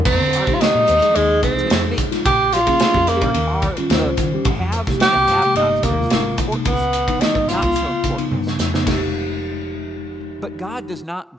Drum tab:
CC |x---------------|----------------|----------------|----------------|
RD |--x-x-xxx-x-x-xx|x-xxx-xxx-xxx-x-|x-x-x-xxx-x-x-xx|x-xxx-xxx-xx----|
HH |--p---p---p---p-|--p---p---p---p-|--p---p---p---p-|--p---p---p---p-|
SD |----o-------o--o|----o-o-----o---|---oo-o-----o---|----o-o------ooo|
T1 |----------------|----------------|----------------|------------o---|
BD |o--o------o---o-|o--o-o-o--o---o-|o--o------o---o-|o--o-o-o--o-----|

CC |x---------------|
RD |----------------|
HH |----------------|
SD |o---------------|
T1 |----------------|
BD |o---------------|